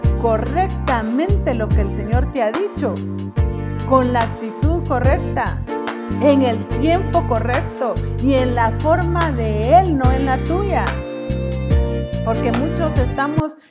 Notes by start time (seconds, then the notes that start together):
Already playing: F4 D5 A#5
0.03 C2 A#3 D4 F4 G4, kick, closed hi-hat
0.46 closed hi-hat
0.69 closed hi-hat
0.88 clap, closed hi-hat
1.10 closed hi-hat
1.29 C2, kick, closed hi-hat
1.53 closed hi-hat
1.70 A#3 D4 F4 G4, kick, closed hi-hat
2.13 A#1, kick, closed hi-hat
2.36 closed hi-hat
2.55 clap, closed hi-hat
2.76 G2, closed hi-hat
2.96 A#3 A5, closed hi-hat
3.19 closed hi-hat
3.36 G1 A#3 D4 F4 A4, kick, closed hi-hat
3.79 closed hi-hat
4.03 closed hi-hat
4.21 clap, closed hi-hat
4.43 closed hi-hat
4.63 G1, kick, closed hi-hat
4.85 closed hi-hat
5.04 A#3 D4 F4 C5, kick, closed hi-hat
5.46 F1, closed hi-hat
5.67 A#3 D4 F4 A4, closed hi-hat
5.88 clap, closed hi-hat
6.10 G2, closed hi-hat
6.30 closed hi-hat
6.52 closed hi-hat
6.70 G1 A#3 D4 F4 A4, closed hi-hat
7.13 closed hi-hat
7.35 closed hi-hat
7.54 clap, closed hi-hat
7.77 closed hi-hat
7.96 G1, closed hi-hat
8.18 closed hi-hat
8.36 A#3 D4 F4 A4, closed hi-hat
8.80 closed hi-hat
9.02 D2, closed hi-hat
9.21 clap, closed hi-hat
9.45 closed hi-hat
9.63 closed hi-hat
9.85 closed hi-hat
10.03 C2 C3 A#3 D4 F4 G4 A#4, kick, closed hi-hat, crash, cabasa
10.28 closed hi-hat, cabasa
10.46 closed hi-hat
10.69 closed hi-hat, cabasa
10.88 C5, clap, closed hi-hat, cabasa
11.10 cabasa
11.29 C2, closed hi-hat
11.52 closed hi-hat, cabasa
11.70 A#3 D4 F4 A#4 D5, kick, closed hi-hat, cabasa
11.94 cabasa
12.13 A#1, closed hi-hat
12.34 A#3 D4 F4 G4, closed hi-hat, cabasa
12.54 clap, closed hi-hat, cabasa
12.77 C2, cabasa
12.96 G1 G4, kick, closed hi-hat
13.19 closed hi-hat, cabasa
13.36 A#3